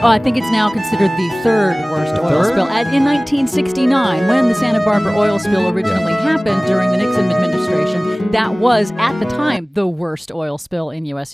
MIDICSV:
0, 0, Header, 1, 4, 480
1, 0, Start_track
1, 0, Key_signature, 4, "major"
1, 0, Tempo, 520382
1, 364, Time_signature, 4, 2, 24, 8
1, 8825, End_track
2, 0, Start_track
2, 0, Title_t, "Accordion"
2, 0, Program_c, 0, 21
2, 376, Note_on_c, 0, 83, 99
2, 593, Note_off_c, 0, 83, 0
2, 607, Note_on_c, 0, 83, 83
2, 661, Note_off_c, 0, 83, 0
2, 714, Note_on_c, 0, 81, 95
2, 1090, Note_off_c, 0, 81, 0
2, 1090, Note_on_c, 0, 83, 94
2, 1203, Note_on_c, 0, 81, 83
2, 1211, Note_off_c, 0, 83, 0
2, 1328, Note_off_c, 0, 81, 0
2, 1347, Note_on_c, 0, 80, 98
2, 1573, Note_on_c, 0, 78, 87
2, 1583, Note_off_c, 0, 80, 0
2, 1685, Note_on_c, 0, 75, 84
2, 1693, Note_off_c, 0, 78, 0
2, 2020, Note_off_c, 0, 75, 0
2, 2053, Note_on_c, 0, 76, 84
2, 2533, Note_on_c, 0, 80, 79
2, 2544, Note_off_c, 0, 76, 0
2, 2977, Note_off_c, 0, 80, 0
2, 3477, Note_on_c, 0, 73, 84
2, 3548, Note_off_c, 0, 73, 0
2, 3553, Note_on_c, 0, 75, 72
2, 3616, Note_off_c, 0, 75, 0
2, 3622, Note_on_c, 0, 73, 84
2, 3950, Note_on_c, 0, 75, 95
2, 3980, Note_off_c, 0, 73, 0
2, 4521, Note_off_c, 0, 75, 0
2, 4531, Note_on_c, 0, 76, 96
2, 4994, Note_off_c, 0, 76, 0
2, 5009, Note_on_c, 0, 80, 87
2, 5142, Note_on_c, 0, 81, 102
2, 5152, Note_off_c, 0, 80, 0
2, 5256, Note_off_c, 0, 81, 0
2, 5379, Note_on_c, 0, 76, 100
2, 5837, Note_off_c, 0, 76, 0
2, 5854, Note_on_c, 0, 76, 86
2, 5915, Note_off_c, 0, 76, 0
2, 5974, Note_on_c, 0, 75, 94
2, 7512, Note_off_c, 0, 75, 0
2, 8266, Note_on_c, 0, 73, 72
2, 8376, Note_on_c, 0, 70, 68
2, 8391, Note_off_c, 0, 73, 0
2, 8506, Note_off_c, 0, 70, 0
2, 8524, Note_on_c, 0, 71, 61
2, 8640, Note_off_c, 0, 71, 0
2, 8652, Note_on_c, 0, 72, 67
2, 8756, Note_on_c, 0, 73, 80
2, 8765, Note_off_c, 0, 72, 0
2, 8825, Note_off_c, 0, 73, 0
2, 8825, End_track
3, 0, Start_track
3, 0, Title_t, "Nylon-string guitar"
3, 0, Program_c, 1, 24
3, 0, Note_on_c, 1, 42, 54
3, 26, Note_on_c, 1, 54, 57
3, 32, Note_on_c, 1, 57, 51
3, 35, Note_on_c, 1, 63, 56
3, 338, Note_off_c, 1, 54, 0
3, 339, Note_off_c, 1, 57, 0
3, 342, Note_off_c, 1, 63, 0
3, 348, Note_off_c, 1, 42, 0
3, 387, Note_on_c, 1, 52, 52
3, 389, Note_on_c, 1, 59, 55
3, 391, Note_on_c, 1, 63, 53
3, 396, Note_on_c, 1, 68, 60
3, 517, Note_off_c, 1, 59, 0
3, 519, Note_off_c, 1, 63, 0
3, 521, Note_off_c, 1, 68, 0
3, 618, Note_on_c, 1, 59, 55
3, 622, Note_on_c, 1, 63, 54
3, 627, Note_on_c, 1, 68, 68
3, 813, Note_off_c, 1, 59, 0
3, 816, Note_off_c, 1, 63, 0
3, 816, Note_off_c, 1, 68, 0
3, 833, Note_off_c, 1, 52, 0
3, 863, Note_on_c, 1, 47, 55
3, 865, Note_on_c, 1, 59, 52
3, 868, Note_on_c, 1, 63, 56
3, 870, Note_on_c, 1, 68, 61
3, 1176, Note_off_c, 1, 59, 0
3, 1178, Note_off_c, 1, 63, 0
3, 1179, Note_off_c, 1, 68, 0
3, 1199, Note_on_c, 1, 59, 54
3, 1205, Note_on_c, 1, 61, 64
3, 1209, Note_on_c, 1, 66, 68
3, 1310, Note_off_c, 1, 47, 0
3, 1347, Note_on_c, 1, 51, 52
3, 1524, Note_off_c, 1, 59, 0
3, 1526, Note_off_c, 1, 61, 0
3, 1529, Note_off_c, 1, 66, 0
3, 1566, Note_on_c, 1, 59, 55
3, 1569, Note_on_c, 1, 61, 50
3, 1573, Note_on_c, 1, 66, 62
3, 1707, Note_off_c, 1, 59, 0
3, 1707, Note_off_c, 1, 61, 0
3, 1710, Note_off_c, 1, 66, 0
3, 1793, Note_off_c, 1, 51, 0
3, 1814, Note_on_c, 1, 51, 51
3, 1814, Note_on_c, 1, 59, 49
3, 1819, Note_on_c, 1, 66, 55
3, 1820, Note_on_c, 1, 61, 55
3, 2131, Note_off_c, 1, 59, 0
3, 2133, Note_off_c, 1, 61, 0
3, 2134, Note_off_c, 1, 66, 0
3, 2147, Note_on_c, 1, 59, 50
3, 2153, Note_on_c, 1, 68, 60
3, 2267, Note_off_c, 1, 51, 0
3, 2282, Note_on_c, 1, 52, 55
3, 2478, Note_off_c, 1, 59, 0
3, 2481, Note_off_c, 1, 68, 0
3, 2627, Note_on_c, 1, 59, 59
3, 2629, Note_on_c, 1, 63, 64
3, 2638, Note_on_c, 1, 68, 66
3, 2740, Note_off_c, 1, 52, 0
3, 2771, Note_on_c, 1, 47, 56
3, 2838, Note_off_c, 1, 59, 0
3, 2839, Note_off_c, 1, 63, 0
3, 2844, Note_off_c, 1, 68, 0
3, 2896, Note_on_c, 1, 59, 63
3, 2902, Note_on_c, 1, 63, 67
3, 2902, Note_on_c, 1, 68, 65
3, 3214, Note_off_c, 1, 59, 0
3, 3214, Note_off_c, 1, 63, 0
3, 3216, Note_off_c, 1, 68, 0
3, 3225, Note_off_c, 1, 47, 0
3, 3253, Note_on_c, 1, 54, 53
3, 3257, Note_on_c, 1, 64, 52
3, 3258, Note_on_c, 1, 59, 55
3, 3260, Note_on_c, 1, 69, 54
3, 3452, Note_off_c, 1, 59, 0
3, 3453, Note_off_c, 1, 64, 0
3, 3455, Note_off_c, 1, 69, 0
3, 3475, Note_on_c, 1, 59, 51
3, 3481, Note_on_c, 1, 64, 55
3, 3486, Note_on_c, 1, 69, 57
3, 3706, Note_off_c, 1, 54, 0
3, 3738, Note_on_c, 1, 54, 54
3, 3802, Note_off_c, 1, 59, 0
3, 3806, Note_off_c, 1, 64, 0
3, 3807, Note_off_c, 1, 69, 0
3, 3854, Note_on_c, 1, 59, 57
3, 3857, Note_on_c, 1, 64, 56
3, 3862, Note_on_c, 1, 69, 66
3, 4171, Note_off_c, 1, 64, 0
3, 4172, Note_off_c, 1, 59, 0
3, 4176, Note_off_c, 1, 69, 0
3, 4188, Note_off_c, 1, 54, 0
3, 4202, Note_on_c, 1, 52, 60
3, 4207, Note_on_c, 1, 44, 57
3, 4208, Note_on_c, 1, 59, 57
3, 4213, Note_on_c, 1, 63, 58
3, 4525, Note_off_c, 1, 52, 0
3, 4528, Note_off_c, 1, 59, 0
3, 4531, Note_off_c, 1, 63, 0
3, 4543, Note_on_c, 1, 52, 61
3, 4547, Note_on_c, 1, 59, 59
3, 4550, Note_on_c, 1, 63, 76
3, 4663, Note_off_c, 1, 44, 0
3, 4676, Note_on_c, 1, 44, 55
3, 4757, Note_off_c, 1, 52, 0
3, 4757, Note_off_c, 1, 59, 0
3, 4759, Note_off_c, 1, 63, 0
3, 4808, Note_on_c, 1, 52, 62
3, 4812, Note_on_c, 1, 59, 60
3, 4819, Note_on_c, 1, 63, 69
3, 5009, Note_off_c, 1, 52, 0
3, 5010, Note_off_c, 1, 59, 0
3, 5014, Note_off_c, 1, 63, 0
3, 5020, Note_on_c, 1, 61, 60
3, 5025, Note_on_c, 1, 64, 66
3, 5137, Note_off_c, 1, 44, 0
3, 5160, Note_on_c, 1, 45, 53
3, 5475, Note_off_c, 1, 61, 0
3, 5477, Note_off_c, 1, 64, 0
3, 5495, Note_on_c, 1, 56, 58
3, 5499, Note_on_c, 1, 61, 56
3, 5503, Note_on_c, 1, 64, 64
3, 5619, Note_off_c, 1, 45, 0
3, 5633, Note_on_c, 1, 52, 54
3, 5712, Note_off_c, 1, 56, 0
3, 5714, Note_off_c, 1, 61, 0
3, 5715, Note_off_c, 1, 64, 0
3, 5773, Note_on_c, 1, 56, 56
3, 5778, Note_on_c, 1, 61, 52
3, 5782, Note_on_c, 1, 64, 66
3, 6091, Note_off_c, 1, 56, 0
3, 6093, Note_off_c, 1, 61, 0
3, 6095, Note_off_c, 1, 52, 0
3, 6095, Note_off_c, 1, 64, 0
3, 6125, Note_on_c, 1, 47, 54
3, 6127, Note_on_c, 1, 57, 48
3, 6130, Note_on_c, 1, 63, 52
3, 6132, Note_on_c, 1, 66, 61
3, 6351, Note_off_c, 1, 57, 0
3, 6353, Note_off_c, 1, 63, 0
3, 6354, Note_off_c, 1, 66, 0
3, 6463, Note_on_c, 1, 57, 59
3, 6471, Note_on_c, 1, 63, 57
3, 6478, Note_on_c, 1, 66, 69
3, 6581, Note_off_c, 1, 47, 0
3, 6605, Note_on_c, 1, 54, 52
3, 6676, Note_off_c, 1, 57, 0
3, 6680, Note_off_c, 1, 63, 0
3, 6682, Note_off_c, 1, 66, 0
3, 6735, Note_on_c, 1, 57, 59
3, 6742, Note_on_c, 1, 63, 63
3, 6743, Note_on_c, 1, 66, 63
3, 6932, Note_off_c, 1, 57, 0
3, 6933, Note_off_c, 1, 63, 0
3, 6936, Note_off_c, 1, 66, 0
3, 6942, Note_on_c, 1, 57, 64
3, 6945, Note_on_c, 1, 63, 64
3, 6951, Note_on_c, 1, 66, 66
3, 7035, Note_off_c, 1, 57, 0
3, 7035, Note_off_c, 1, 63, 0
3, 7040, Note_off_c, 1, 66, 0
3, 7061, Note_off_c, 1, 54, 0
3, 7077, Note_on_c, 1, 57, 49
3, 7078, Note_on_c, 1, 47, 50
3, 7080, Note_on_c, 1, 63, 46
3, 7085, Note_on_c, 1, 66, 55
3, 7402, Note_off_c, 1, 57, 0
3, 7404, Note_off_c, 1, 63, 0
3, 7406, Note_off_c, 1, 66, 0
3, 7418, Note_on_c, 1, 57, 61
3, 7422, Note_on_c, 1, 63, 62
3, 7424, Note_on_c, 1, 66, 61
3, 7537, Note_off_c, 1, 47, 0
3, 7554, Note_on_c, 1, 54, 53
3, 7633, Note_off_c, 1, 57, 0
3, 7635, Note_off_c, 1, 63, 0
3, 7636, Note_off_c, 1, 66, 0
3, 7680, Note_on_c, 1, 57, 53
3, 7682, Note_on_c, 1, 63, 58
3, 7688, Note_on_c, 1, 66, 57
3, 8004, Note_off_c, 1, 57, 0
3, 8004, Note_off_c, 1, 63, 0
3, 8008, Note_off_c, 1, 66, 0
3, 8015, Note_off_c, 1, 54, 0
3, 8033, Note_on_c, 1, 52, 54
3, 8033, Note_on_c, 1, 56, 52
3, 8037, Note_on_c, 1, 59, 51
3, 8040, Note_on_c, 1, 66, 54
3, 8360, Note_off_c, 1, 56, 0
3, 8361, Note_off_c, 1, 59, 0
3, 8364, Note_off_c, 1, 66, 0
3, 8381, Note_on_c, 1, 56, 55
3, 8385, Note_on_c, 1, 59, 56
3, 8390, Note_on_c, 1, 66, 61
3, 8495, Note_off_c, 1, 52, 0
3, 8520, Note_on_c, 1, 47, 51
3, 8714, Note_off_c, 1, 56, 0
3, 8716, Note_off_c, 1, 59, 0
3, 8719, Note_off_c, 1, 66, 0
3, 8747, Note_on_c, 1, 56, 51
3, 8753, Note_on_c, 1, 59, 51
3, 8757, Note_on_c, 1, 66, 58
3, 8825, Note_off_c, 1, 47, 0
3, 8825, Note_off_c, 1, 56, 0
3, 8825, Note_off_c, 1, 59, 0
3, 8825, Note_off_c, 1, 66, 0
3, 8825, End_track
4, 0, Start_track
4, 0, Title_t, "Nylon-string guitar"
4, 0, Program_c, 2, 24
4, 0, Note_on_c, 2, 47, 90
4, 185, Note_off_c, 2, 47, 0
4, 220, Note_on_c, 2, 47, 78
4, 332, Note_off_c, 2, 47, 0
4, 368, Note_on_c, 2, 52, 81
4, 673, Note_off_c, 2, 52, 0
4, 710, Note_on_c, 2, 52, 80
4, 819, Note_off_c, 2, 52, 0
4, 846, Note_on_c, 2, 52, 90
4, 1050, Note_off_c, 2, 52, 0
4, 1193, Note_on_c, 2, 52, 77
4, 1300, Note_off_c, 2, 52, 0
4, 1328, Note_on_c, 2, 51, 81
4, 1735, Note_off_c, 2, 51, 0
4, 1807, Note_on_c, 2, 51, 90
4, 2112, Note_off_c, 2, 51, 0
4, 2153, Note_on_c, 2, 47, 87
4, 2261, Note_off_c, 2, 47, 0
4, 2291, Note_on_c, 2, 52, 82
4, 2595, Note_off_c, 2, 52, 0
4, 2630, Note_on_c, 2, 52, 77
4, 2739, Note_off_c, 2, 52, 0
4, 2767, Note_on_c, 2, 52, 92
4, 2970, Note_off_c, 2, 52, 0
4, 3109, Note_on_c, 2, 52, 76
4, 3218, Note_off_c, 2, 52, 0
4, 3250, Note_on_c, 2, 54, 79
4, 3656, Note_off_c, 2, 54, 0
4, 3727, Note_on_c, 2, 54, 95
4, 4033, Note_off_c, 2, 54, 0
4, 4062, Note_on_c, 2, 54, 92
4, 4174, Note_off_c, 2, 54, 0
4, 4205, Note_on_c, 2, 56, 82
4, 4512, Note_off_c, 2, 56, 0
4, 4542, Note_on_c, 2, 56, 78
4, 4654, Note_off_c, 2, 56, 0
4, 4678, Note_on_c, 2, 56, 96
4, 4885, Note_off_c, 2, 56, 0
4, 5024, Note_on_c, 2, 56, 78
4, 5135, Note_off_c, 2, 56, 0
4, 5159, Note_on_c, 2, 57, 87
4, 5570, Note_off_c, 2, 57, 0
4, 5634, Note_on_c, 2, 57, 89
4, 5945, Note_off_c, 2, 57, 0
4, 5980, Note_on_c, 2, 49, 91
4, 6093, Note_off_c, 2, 49, 0
4, 6112, Note_on_c, 2, 47, 82
4, 6424, Note_off_c, 2, 47, 0
4, 6465, Note_on_c, 2, 59, 77
4, 6576, Note_off_c, 2, 59, 0
4, 6593, Note_on_c, 2, 47, 93
4, 6802, Note_off_c, 2, 47, 0
4, 6941, Note_on_c, 2, 54, 77
4, 7053, Note_off_c, 2, 54, 0
4, 7077, Note_on_c, 2, 54, 86
4, 7488, Note_off_c, 2, 54, 0
4, 7562, Note_on_c, 2, 56, 77
4, 7779, Note_off_c, 2, 56, 0
4, 7786, Note_on_c, 2, 54, 76
4, 8010, Note_off_c, 2, 54, 0
4, 8042, Note_on_c, 2, 52, 78
4, 8349, Note_off_c, 2, 52, 0
4, 8382, Note_on_c, 2, 52, 81
4, 8493, Note_off_c, 2, 52, 0
4, 8516, Note_on_c, 2, 47, 82
4, 8825, Note_off_c, 2, 47, 0
4, 8825, End_track
0, 0, End_of_file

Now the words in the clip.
Oh, I think it's now considered the third worst The oil third? spill. At, in 1969, when the Santa Barbara oil spill originally happened during the Nixon administration, that was at the time the worst oil spill in U.S.